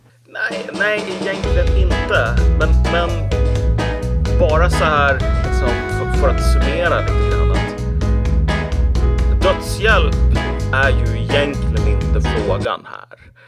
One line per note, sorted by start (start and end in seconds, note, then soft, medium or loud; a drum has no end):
0.50 snare medium
0.74 snare medium
0.97 snare medium
1.09 snare medium
1.21 snare loud
1.33 snare medium
1.43 1.73 E1 medium
1.43 1.77 B3 medium
1.43 1.77 E4 medium
1.43 1.77 G#4 medium
1.43 1.78 B4 loud
1.43 kick loud
1.43 crash medium
1.67 kick medium
1.67 closed hi-hat medium
1.80 1.99 F#1 medium
1.90 2.24 B3 medium
1.90 2.03 B3 medium
1.90 2.24 E4 medium
1.90 2.03 E4 medium
1.90 2.24 G#4 medium
1.90 2.04 G#4 medium
1.90 2.24 B4 medium
1.90 snare loud
1.90 closed hi-hat medium
2.14 2.24 G#1 medium
2.14 closed hi-hat medium
2.26 2.36 B1 medium
2.26 closed hi-hat soft
2.37 2.57 E2 loud
2.37 2.71 B3 medium
2.37 2.71 E4 medium
2.37 2.72 G#4 medium
2.37 2.72 B4 medium
2.37 kick medium
2.37 closed hi-hat medium
2.61 3.00 B1 medium
2.61 2.84 E5 medium
2.61 2.84 G#5 medium
2.61 kick medium
2.61 closed hi-hat medium
2.73 closed hi-hat soft
2.84 2.97 B3 medium
2.84 2.97 E4 medium
2.84 2.98 G#4 medium
2.84 3.08 D#5 medium
2.84 3.07 F#5 medium
2.84 snare medium
2.84 closed hi-hat medium
2.97 snare soft
3.08 3.27 G1 medium
3.08 3.53 C#5 medium
3.08 3.53 E5 medium
3.08 closed hi-hat medium
3.31 3.61 G#1 loud
3.31 3.65 B3 loud
3.31 3.65 D#4 medium
3.31 3.65 G#4 medium
3.31 3.65 B4 loud
3.31 kick loud
3.31 closed hi-hat medium
3.44 snare soft
3.55 kick medium
3.55 closed hi-hat medium
3.68 3.87 A1 medium
3.78 3.91 B3 medium
3.78 4.12 B3 medium
3.78 4.12 D#4 medium
3.78 3.91 D#4 medium
3.78 4.12 G#4 medium
3.78 3.91 G#4 medium
3.78 4.12 B4 medium
3.78 snare medium
3.78 closed hi-hat medium
4.02 4.12 B1 medium
4.02 closed hi-hat medium
4.15 4.24 D#2 medium
4.25 4.45 G#2 loud
4.25 4.59 B3 medium
4.25 4.59 D#4 medium
4.25 4.59 G#4 medium
4.25 4.59 B4 medium
4.25 kick medium
4.25 closed hi-hat medium
4.49 4.88 D#2 medium
4.49 kick medium
4.49 closed hi-hat medium
4.71 5.05 B3 medium
4.71 4.85 B3 medium
4.71 5.05 D#4 medium
4.71 4.85 D#4 medium
4.71 5.06 G#4 medium
4.71 4.86 G#4 loud
4.71 4.78 A4 medium
4.71 5.16 B5 medium
4.71 snare soft
4.78 5.09 B4 medium
4.85 high tom medium
4.96 5.15 D#1 medium
4.96 mid tom medium
5.08 floor tom medium
5.20 5.49 E1 medium
5.20 5.53 G#3 medium
5.20 5.53 B3 medium
5.20 5.53 E4 medium
5.20 5.46 E4 medium
5.20 5.53 G#4 medium
5.20 kick loud
5.20 closed hi-hat medium
5.33 snare soft
5.44 6.17 F#4 loud
5.44 kick medium
5.44 closed hi-hat medium
5.56 5.75 F#1 medium
5.66 6.00 G#3 medium
5.66 5.79 B3 medium
5.66 6.00 B3 medium
5.66 6.00 E4 medium
5.66 5.79 E4 medium
5.66 6.00 G#4 medium
5.66 5.80 G#4 medium
5.66 snare medium
5.66 closed hi-hat medium
5.91 6.00 G#1 medium
5.91 closed hi-hat medium
6.02 6.12 B1 medium
6.13 6.33 E2 medium
6.13 6.47 G#3 medium
6.13 6.47 B3 medium
6.13 6.47 E4 medium
6.13 6.61 E4 medium
6.13 6.19 F#4 medium
6.13 kick medium
6.13 closed hi-hat medium
6.20 6.50 G#4 medium
6.38 6.77 B1 medium
6.38 kick medium
6.38 closed hi-hat medium
6.61 6.94 G#3 medium
6.61 6.94 B3 medium
6.61 6.73 B3 medium
6.61 6.84 C#4 medium
6.61 6.94 E4 medium
6.61 6.73 E4 medium
6.61 6.67 G4 medium
6.61 6.74 G#4 medium
6.61 snare medium
6.61 closed hi-hat medium
6.67 6.97 G#4 medium
6.85 7.04 G1 medium
6.85 6.97 D#4 medium
6.85 closed hi-hat medium
6.98 7.12 E4 medium
7.07 7.37 G#1 medium
7.07 7.41 G#3 medium
7.07 7.41 B3 medium
7.07 7.41 D#4 medium
7.07 7.41 G#4 medium
7.07 7.56 G#4 loud
7.07 kick medium
7.07 closed hi-hat medium
7.20 snare soft
7.31 kick medium
7.31 closed hi-hat medium
7.43 7.62 A1 medium
7.54 7.88 G#3 medium
7.54 7.67 B3 medium
7.54 7.88 B3 medium
7.54 7.88 D#4 medium
7.54 7.67 D#4 medium
7.54 7.60 G4 medium
7.54 7.67 G#4 medium
7.54 snare loud
7.54 closed hi-hat medium
7.61 7.91 G#4 medium
7.78 7.88 B1 medium
7.78 closed hi-hat medium
7.90 8.00 D#2 medium
8.01 8.21 G#2 loud
8.01 8.35 G#3 medium
8.01 8.35 B3 medium
8.01 8.35 D#4 medium
8.01 8.35 G#4 medium
8.01 kick medium
8.01 closed hi-hat medium
8.25 8.64 D#2 medium
8.25 kick medium
8.25 closed hi-hat medium
8.48 8.82 G#3 medium
8.48 8.60 B3 medium
8.48 8.82 B3 medium
8.48 8.61 D#4 medium
8.48 8.82 D#4 medium
8.48 8.55 G4 medium
8.48 8.61 G#4 medium
8.48 snare medium
8.48 closed hi-hat medium
8.55 8.85 G#4 medium
8.72 8.92 D#1 medium
8.72 kick medium
8.72 closed hi-hat medium
8.95 9.24 E1 medium
8.95 9.29 G#3 medium
8.95 9.29 B3 medium
8.95 9.29 E4 medium
8.95 9.02 F#4 medium
8.95 kick medium
8.95 closed hi-hat medium
9.03 9.32 G#4 medium
9.18 kick medium
9.18 closed hi-hat medium
9.32 9.51 F#1 medium
9.41 9.76 G#3 medium
9.41 9.55 B3 medium
9.41 9.76 B3 medium
9.41 9.55 E4 medium
9.41 9.77 E4 medium
9.41 9.77 G#4 medium
9.41 9.56 G#4 medium
9.41 snare medium
9.41 closed hi-hat medium
9.65 9.76 G#1 medium
9.65 closed hi-hat medium
9.76 9.88 B1 medium
9.76 closed hi-hat soft
9.89 10.08 E2 loud
9.89 10.23 G#3 medium
9.89 10.23 B3 medium
9.89 10.23 E4 medium
9.89 10.24 G#4 medium
9.89 kick medium
9.89 closed hi-hat medium
10.12 10.52 B1 medium
10.12 kick medium
10.12 closed hi-hat medium
10.35 10.71 G#3 medium
10.35 10.48 B3 medium
10.35 10.70 B3 medium
10.35 10.49 E4 medium
10.35 10.71 E4 medium
10.35 10.43 F#4 medium
10.35 10.49 G#4 medium
10.35 snare medium
10.35 closed hi-hat medium
10.44 10.74 G#4 medium
10.59 10.79 G1 medium
10.59 closed hi-hat medium
10.83 11.12 G#1 loud
10.83 11.17 G#3 medium
10.83 10.89 A#3 medium
10.83 11.17 D#4 medium
10.83 11.18 G#4 medium
10.83 kick loud
10.83 closed hi-hat medium
10.89 11.20 B3 medium
11.06 closed hi-hat medium
11.19 11.38 A1 medium
11.29 11.64 G#3 medium
11.29 11.42 B3 medium
11.29 11.64 B3 medium
11.29 11.43 D#4 medium
11.29 11.65 D#4 medium
11.29 11.37 G4 medium
11.29 11.43 G#4 medium
11.29 snare medium
11.29 closed hi-hat medium
11.37 11.67 G#4 medium
11.53 11.64 B1 medium
11.53 closed hi-hat medium
11.65 11.75 D#2 medium
11.77 11.97 G#2 medium
11.77 12.11 G#3 medium
11.77 11.83 A#3 medium
11.77 12.11 D#4 medium
11.77 12.11 G#4 medium
11.77 kick medium
11.77 closed hi-hat medium
11.83 12.14 B3 medium
12.01 12.40 D#2 medium
12.01 kick medium
12.01 closed hi-hat medium
12.24 12.58 G#3 medium
12.24 12.37 B3 medium
12.24 12.58 B3 medium
12.24 12.58 D#4 medium
12.24 12.37 D#4 medium
12.24 12.58 F#4 medium
12.24 12.37 G#4 medium
12.37 snare soft
12.48 12.65 G#1 medium
12.60 snare medium